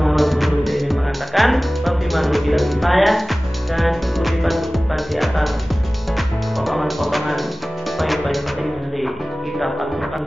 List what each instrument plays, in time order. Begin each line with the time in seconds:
Already playing: fm bass E2, grand piano E3 E4 F#4 A4 D5
0.18 fm bass E2, grand piano E3 E4 F#4 A4 D5, open hi-hat
0.32 fm bass E2, grand piano E3 E4 F#4 A4 D5, closed hi-hat
0.42 kick, clap, closed hi-hat
0.66 cross-stick, open hi-hat
0.80 closed hi-hat
0.90 fm bass D2, grand piano D3 E4 F#4 B4 D5, kick, closed hi-hat, shaker
1.14 cross-stick, open hi-hat, shaker
1.28 closed hi-hat
1.38 kick, snare, clap, closed hi-hat, shaker
1.52 fm bass D2, grand piano D3 E4 F#4 B4 D5, snare
1.62 soft synth lead B4, open hi-hat, shaker
1.75 snare, closed hi-hat
1.86 fm bass D2, grand piano D3 E4 F#4 B4 D5, kick, closed hi-hat, shaker
2.00 snare
2.10 soft synth lead G#4, open hi-hat, shaker
2.24 fm bass D2, grand piano D3 E4 F#4 B4 D5, soft synth lead G#4, closed hi-hat
2.34 kick, snare, clap, open hi-hat, shaker
2.48 fm bass D2, grand piano D3 E4 F#4 B4 E5
2.58 soft synth lead F#4, open hi-hat
2.72 closed hi-hat
2.82 fm bass B1, grand piano B2 D4 A4 B4 C#5, kick, closed hi-hat, shaker
2.96 soft synth lead E4
3.06 soft synth lead E4, cross-stick, open hi-hat
3.20 closed hi-hat
3.30 kick, snare, clap, closed hi-hat, shaker
3.43 fm bass B1, grand piano B2 D4 A4 B4 C#5, snare
3.54 open hi-hat, shaker
3.67 closed hi-hat
3.78 fm bass B1, grand piano B2 D4 A4 B4 C#5, kick, clap, closed hi-hat, shaker
3.92 snare
4.02 fm bass B1, grand piano B2 D4 A4 B4 C#5, open hi-hat, shaker
4.16 fm bass B1, grand piano B2 D4 A4 B4 C#5, soft synth lead E4, closed hi-hat
4.26 soft synth lead E4, kick, snare, clap, closed hi-hat, shaker
4.40 snare
4.50 cross-stick, open hi-hat, shaker
4.63 snare, closed hi-hat
4.74 fm bass A1, grand piano A3 G#4 A4 B4 C#5, kick, closed hi-hat, shaker
4.98 cross-stick, open hi-hat, shaker
5.12 closed hi-hat
5.22 kick, snare, clap, closed hi-hat, shaker
5.35 fm bass A1, grand piano A3 G#4 A4 B4 C#5, snare
5.46 snare, open hi-hat, shaker
5.60 snare, closed hi-hat, shaker
5.70 fm bass A1, grand piano A3 G#4 A4 B4 C#5, kick, snare, closed hi-hat, shaker
5.84 snare, shaker
5.94 open hi-hat, shaker
6.07 fm bass A1, grand piano A3 G#4 A4 B4 C#5, closed hi-hat
6.18 kick, snare, clap, open hi-hat, shaker
6.31 fm bass A2, grand piano A3 G#4 A4 B4 E5
6.42 open hi-hat, shaker
6.55 closed hi-hat
6.66 grand piano E3 E4 F#4 A4 D5, closed hi-hat, shaker
6.90 cross-stick, open hi-hat
7.04 closed hi-hat
7.14 snare, clap, closed hi-hat, shaker
7.28 grand piano E3 E4 F#4 A4 C#5, snare
7.38 open hi-hat, shaker
7.51 open hi-hat
7.62 grand piano E3 E4 F#4 A4 D5, clap, closed hi-hat, shaker
7.76 snare
7.86 grand piano E3 E4 F#4 A4 D5, snare, open hi-hat, shaker
7.99 grand piano E3 E4 F#4 A4 D5, closed hi-hat
8.10 clap, closed hi-hat, shaker
8.34 open hi-hat
8.47 clap, closed hi-hat, shaker
8.58 grand piano D3 E4 F#4 B4 D5, shaker
8.72 tambourine
8.82 tambourine, shaker
8.96 tambourine
9.06 clap, tambourine, shaker
9.20 grand piano D3 E4 F#4 B4 D5, snare
9.30 soft synth lead B4, tambourine, shaker
9.44 snare, tambourine
9.54 grand piano D3 E4 F#4 B4 D5, tambourine, shaker
9.68 tambourine
9.78 soft synth lead G#4, tambourine, shaker
9.91 grand piano D3 E4 F#4 B4 D5, soft synth lead G#4, tambourine
10.02 clap, tambourine, shaker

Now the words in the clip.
Muhammad seterusnya ini mengatakan Rafiman Nukila Kifayah dan kutipan-kutipan di atas potongan-potongan poin-poin penting dari kitab Al-Furqan